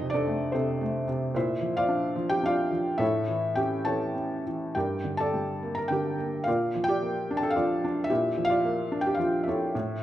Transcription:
felt piano
Already playing: F2 D#4 A4 C5 D#5
0.01 C3
0.10 D5
0.14 D4 A4
0.27 A3
0.52 C3 C4 A4 C5
0.81 A3
1.08 C3
1.34 A#2 E4 C5 E5
1.61 F3
1.77 F4 D5 F5
1.88 D4
2.16 F3
2.29 G4 G5
2.43 D4 F4 D5 F5
2.71 F3
2.98 A2 E4 A4 C#5 E5
3.28 E3
3.56 C#4 G4 G5
3.85 E3 A4 C#5 A5
4.16 C#4
4.47 E3
4.75 G2 G4 A#4 D5 G5
5.04 D3
5.17 A4 D5 A5
5.34 G3
5.63 A#3
5.75 A#4 A#5
5.88 D3 A#4 G5
5.92 G4
6.18 A#3
6.44 A#2 F4 F5
6.48 A#4 D5
6.75 F3
6.84 G5
6.89 G4 D5
7.03 A#3
7.31 D4
7.37 A5
7.43 A4
7.50 F5
7.56 F3 F4 D5
7.84 D4
8.04 E5
8.10 A#2 E4 G4
8.37 F3
8.45 F5
8.50 F4 D5
8.65 A#3
8.92 D4
9.01 G5
9.07 G4
9.15 F3 F5
9.20 F4
9.43 E5
9.48 D4 E4 A4 C#5
9.75 A2

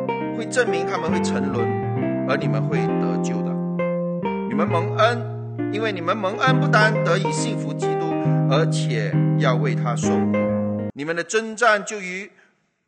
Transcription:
hollow-body jazz guitar
Already playing: C3 G3 A#3 D#4
0.09 A#4
0.20 A#3 D#4
0.67 G4
0.97 A#4
1.08 G2 G3 A#3 F4
1.13 A4
1.52 A2
1.59 G4
1.82 A#2
1.96 C3 G3 A#3
2.02 E4
2.42 D3
2.72 E3
2.76 G4
2.88 F3 C4 D#4
3.79 C5
4.23 G3 A#4
4.52 G#3
4.67 A#2 G#4
5.59 D4 F4
6.34 G#4
6.47 D#3 G3 C4 D#4 G4
6.81 A#4
6.95 C5
7.25 A#4
7.37 C4 D#4
7.82 G4
8.11 D#4
8.25 D#3 C4
9.13 D#3 G3 C4
10.03 G#2 G#3 A#3 D#4 G4
10.34 C5
10.48 G#2
10.79 A#3

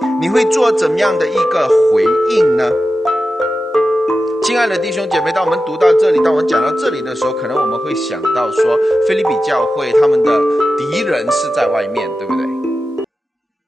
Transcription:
music box
0.02 C4 A5
0.34 A4 A5
1.02 C5 C6
1.35 B4 D6
1.69 A4
2.03 F4 E6
2.37 A4 F6
2.71 C5
3.05 F5 E6
3.40 C5 F6
3.74 A4 D6
4.08 E4 C6
4.42 G4 C6
4.76 C5
5.11 G5 A5
5.46 B4 B5
5.81 A4
6.16 C4 C6
6.50 E4 E6
6.86 G4
7.22 C5 C6
7.55 G4 D6
7.91 E4
8.24 G4 E6
8.57 A4 G6
8.91 C5
9.25 G5 B5
9.58 C5 C6
9.93 A4
10.25 D4 D6
10.59 G4 E6
10.93 C5
11.28 D5 D6
11.62 B4
11.96 G4 B5
12.29 C4 C6
12.64 E4
12.98 G4

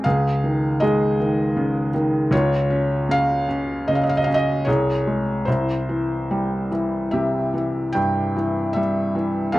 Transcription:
felt piano
0.04 C#2 G#4 F5
0.44 D#3
0.80 G#3 G#4 D#5
1.20 D#3
1.56 C#3
1.94 D#3
2.31 C#2 F4 C#5
2.70 C#4
3.09 C#3 F5
3.49 C#4
3.88 C#3 D#5
3.95 F5
4.03 D#5
4.09 F5
4.17 D#5
4.24 C#4 F5
4.34 D#5
4.65 C2 G#4 C#5
5.07 G#3
5.45 C2 E4 C5
5.89 E3
6.31 G3
6.72 E3
7.11 C3 G4 E5
7.54 E3
7.93 G2 G5
8.36 E3
8.73 G3 E5
9.15 E3
9.52 F2 F5

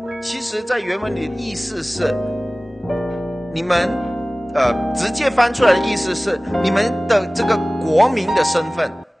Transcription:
grand piano
Already playing: F#2 A#3 E5 F#5 G#5 A#5
0.03 A#4 A#5 E6
0.08 G#6 C#7
0.30 A#5
0.57 A#4
0.83 A#5
1.01 G#1 A#3 C4
1.06 G4 A#4
1.95 G#1 A#3 C4
2.00 G4 A#4 C5 D#5
2.83 A#1 A#3 C4 F4
2.88 G#4 A#4 D5
3.75 C2 A#3 C4
3.79 D#4 G4 C5 F5
4.64 C2 A#3 C4
4.68 D#4 G4 D#5 G5
5.57 C2 A#3 C4
5.62 D#4 G4 G5 A#5
6.47 F2 G#3 C4
6.52 D#4 G4 C5 F5
7.36 F2 G#3 C4
7.41 D#4 G4 F5 G#5
8.28 G5 A#5

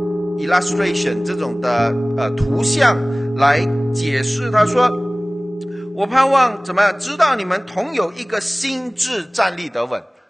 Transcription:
tine electric piano
Already playing: F3 D#4 G4 G#4
0.70 F3 D#4 G4 G#4
1.78 A#2 A#3 C#4 G#4
2.49 A#2 A#3 C#4 G#4
3.56 A#2 A#3 C#4 G#4
4.59 F3 D#4
4.67 G4 G#4

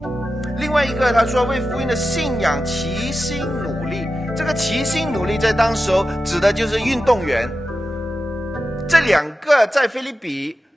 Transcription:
pipe organ
0.04 B1 B2 F#3 A3 B3 D4 F#4 B4
0.25 C5
0.47 D5
0.68 E5
0.88 A4 B4 D5
1.73 E1 E2 E3 G3 B3 G4 B4 E5
3.00 D5
3.22 B4
3.42 A1 A2 E3 G3 C4 G4 A4 C5
3.63 D5
3.84 E5
4.06 F#5
4.28 A4 C5 E5
4.91 G5
5.13 D1 D2 D3 A3 D4 A4 D5 F#5
6.40 D5
6.82 E1 E2 G3 C4 E4 G4
7.04 B4
7.25 A4
7.46 B4
7.68 E4 G4 C5
8.55 D1 D2 D3 G3 B3 G4 B4 D5

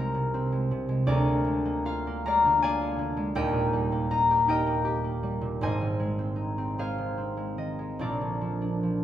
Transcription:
harp
Already playing: C2 C3 G#3 C4 D#4 G#4 A#4 C5 D#5
0.14 C3
0.34 C4
0.52 G#3
0.71 C3
0.89 G#3
1.07 D2 G#4 A#4 D5
1.27 D3
1.44 G#3
1.65 A#3
1.85 F4 F5
2.07 A#3
2.26 G#3 D5 F5 A#5
2.45 D3
2.62 A#3 D5 F5 G#5
2.82 G#3
2.99 D3
3.17 G#3
3.35 D#1 D#2 A#4 D#5 G5
3.53 A#2
3.73 G3
3.92 A#3
4.11 D#4 A#5
4.31 G4
4.48 D#4 A#4 D#5 G5
4.66 A#3
4.85 G4
5.04 A#3
5.23 G3
5.41 A#2
5.61 G#1 G#2 C5 D#5 G#5
5.81 D#3
6.00 G#3
6.19 C4
6.36 D#4
6.58 C4
6.78 G#3 G#4 C5 F5
6.98 D#3
7.18 C4
7.37 G#3
7.58 D#3 D#5
7.79 G#3
7.99 A#1 A#2 F4 A#4 D5
8.21 D3
8.41 F3
8.62 D4
8.83 F3

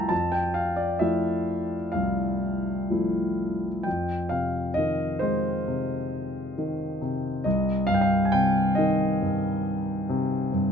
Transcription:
grand piano
Already playing: C2 F3 A3 E4 E5 F5 G5 A5 A#5
0.09 F2 A5
0.32 G5
0.54 F5
0.76 D5
0.99 F3 A3 E4 E5
1.92 C2 F5
2.90 F3 A3 E4
3.83 F2 G5
4.29 C3 F5
4.74 D#3 D#5
5.19 G#3 C5
5.68 C3
6.58 D#3
7.01 C3
7.44 C2 D#5
7.87 G2 F5
7.94 G5
8.01 F5
8.25 G#5
8.32 C3 G5
8.75 D#3 D#5
9.22 G2
10.09 C3
10.53 G2

